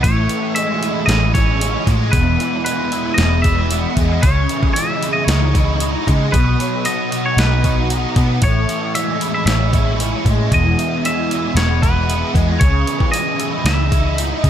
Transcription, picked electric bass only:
0.04 0.26 A1 medium
1.08 1.75 A1 loud
1.87 2.10 A2 medium
2.13 2.36 E1 medium
3.18 3.85 E1 medium
3.97 4.19 E2 medium
4.23 4.46 C#2 medium
5.28 5.95 C#2 medium
6.08 6.30 C#3 medium
6.33 6.55 B1 medium
7.37 8.04 B1 loud
8.16 8.38 B2 medium
8.42 8.65 A1 medium
9.46 10.13 A1 medium
10.25 10.48 A2 medium
10.52 10.74 E1 medium
11.55 12.23 E1 loud
12.34 12.57 E2 medium
12.61 12.83 C#2 loud
13.65 14.32 C#2 medium
14.44 14.50 C#3 medium

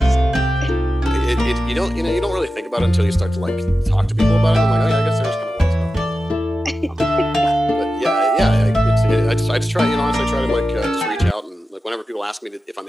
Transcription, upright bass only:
0.00 0.24 C2 loud
0.35 1.40 C2 medium
1.40 2.37 A#1 loud
2.80 3.04 F2 loud
3.15 3.67 F2 medium
3.68 3.83 F1 medium
3.86 4.01 G1 medium
4.03 4.20 A1 medium
4.21 5.18 A1 loud
5.60 5.84 E2 loud
5.94 7.00 E2 medium
7.00 7.98 D2 medium
8.39 8.64 A1 loud
8.75 9.81 A1 medium
9.81 10.79 A#1 loud
11.21 11.31 F2 loud

